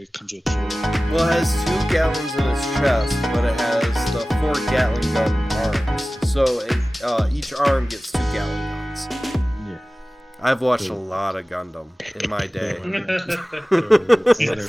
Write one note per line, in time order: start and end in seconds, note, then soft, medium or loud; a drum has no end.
0.46 0.55 G#1 medium
0.46 0.80 G#3 medium
0.46 0.80 D#4 medium
0.46 0.80 G#4 medium
0.46 6.24 G#4 medium
0.46 0.80 B4 medium
0.46 0.80 F#5 loud
0.46 6.24 G#5 medium
0.46 kick loud
0.46 shaker soft
0.70 open hi-hat loud
0.70 shaker medium
0.83 1.13 G#1 medium
0.83 1.28 G#3 medium
0.83 1.28 D#4 medium
0.83 1.28 G#4 medium
0.83 1.28 B4 medium
0.83 1.28 F#5 medium
0.83 shaker soft
0.94 kick loud
0.94 clap loud
0.94 shaker soft
1.18 1.61 D#2 medium
1.18 open hi-hat loud
1.18 shaker medium
1.32 1.64 G#3 medium
1.32 1.64 D#4 medium
1.32 1.64 G#4 medium
1.32 1.64 B4 medium
1.32 1.64 F#5 medium
1.32 shaker soft
1.42 kick loud
1.42 shaker soft
1.66 1.75 F#1 medium
1.66 1.79 G#3 medium
1.66 1.79 D#4 medium
1.66 1.79 G#4 medium
1.66 1.79 B4 medium
1.66 1.79 F#5 medium
1.66 open hi-hat loud
1.66 shaker medium
1.80 1.95 G#1 medium
1.80 shaker soft
1.90 kick loud
1.90 clap loud
1.90 shaker soft
2.03 2.11 G#1 medium
2.03 2.13 C#3 medium
2.03 2.13 D#4 medium
2.03 2.13 G#4 medium
2.03 2.13 B4 medium
2.03 2.13 F#5 medium
2.14 open hi-hat loud
2.14 shaker medium
2.28 shaker soft
2.38 2.47 C#2 loud
2.38 2.72 C#3 medium
2.38 2.72 D#4 medium
2.38 2.72 G#4 medium
2.38 2.72 C#5 medium
2.38 2.72 F5 loud
2.38 kick loud
2.38 shaker soft
2.63 open hi-hat loud
2.63 shaker medium
2.75 3.05 C#2 medium
2.75 3.20 C#3 medium
2.75 3.20 D#4 medium
2.75 3.20 G#4 medium
2.75 3.20 C#5 medium
2.75 3.20 F5 medium
2.75 shaker soft
2.86 kick loud
2.86 clap loud
2.86 shaker soft
3.10 3.53 B1 loud
3.10 open hi-hat loud
3.10 shaker medium
3.23 3.56 B2 medium
3.23 3.56 D#4 medium
3.23 3.56 A#4 medium
3.23 3.56 B4 medium
3.23 3.56 F#5 medium
3.23 shaker soft
3.34 kick loud
3.34 shaker soft
3.58 3.71 B2 medium
3.58 3.71 D#4 medium
3.58 3.71 A#4 medium
3.58 3.71 B4 medium
3.58 3.71 F#5 medium
3.58 open hi-hat loud
3.58 shaker medium
3.72 shaker soft
3.82 kick loud
3.82 clap loud
3.82 shaker soft
3.95 4.06 B2 medium
3.95 4.06 D#4 medium
3.95 4.06 A#4 medium
3.95 4.06 B4 medium
3.95 4.06 F#5 medium
4.06 4.15 B1 medium
4.06 open hi-hat loud
4.06 shaker medium
4.20 shaker soft
4.30 4.39 G#1 loud
4.30 4.64 G#3 medium
4.30 4.64 D#4 medium
4.30 4.64 G#4 medium
4.30 4.64 B4 medium
4.30 4.64 F#5 loud
4.30 kick loud
4.30 shaker soft
4.54 open hi-hat loud
4.54 shaker medium
4.67 4.97 G#1 medium
4.67 5.12 G#3 medium
4.67 5.12 D#4 medium
4.67 5.12 G#4 medium
4.67 5.12 B4 medium
4.67 5.12 F#5 medium
4.67 shaker soft
4.78 kick loud
4.78 clap loud
4.78 shaker soft
5.02 5.45 D#2 loud
5.02 open hi-hat loud
5.02 shaker medium
5.15 5.48 G#3 medium
5.15 5.48 D#4 medium
5.15 5.48 G#4 medium
5.15 5.48 B4 medium
5.15 5.48 F#5 medium
5.15 shaker soft
5.26 kick loud
5.26 shaker soft
5.50 5.59 F#1 medium
5.50 5.63 G#3 medium
5.50 5.63 D#4 medium
5.50 5.63 G#4 medium
5.50 5.63 B4 medium
5.50 5.63 F#5 medium
5.50 open hi-hat loud
5.50 shaker medium
5.63 5.79 G#1 loud
5.63 shaker soft
5.74 kick loud
5.74 clap loud
5.74 shaker soft
5.87 5.95 G#1 loud
5.87 5.97 C#3 medium
5.87 5.97 D#4 medium
5.87 5.97 G#4 medium
5.87 5.97 B4 medium
5.87 5.97 F#5 medium
5.98 open hi-hat loud
5.98 shaker medium
6.12 shaker soft
6.22 kick loud
6.22 shaker soft
6.46 open hi-hat loud
6.46 shaker medium
6.60 shaker soft
6.70 kick loud
6.70 clap loud
6.70 shaker soft
6.94 open hi-hat loud
6.94 shaker medium
7.08 shaker soft
7.18 kick loud
7.18 shaker soft
7.42 open hi-hat loud
7.42 shaker medium
7.56 shaker soft
7.66 kick loud
7.66 clap loud
7.66 shaker soft
7.90 open hi-hat loud
7.90 shaker medium
8.04 shaker soft
8.14 9.54 G#1 loud
8.14 12.22 D#4 medium
8.14 12.22 G#4 medium
8.14 12.22 B4 medium
8.14 12.22 F#5 loud
8.14 kick loud
8.14 crash medium
9.10 snare medium
9.23 snare medium
9.34 kick medium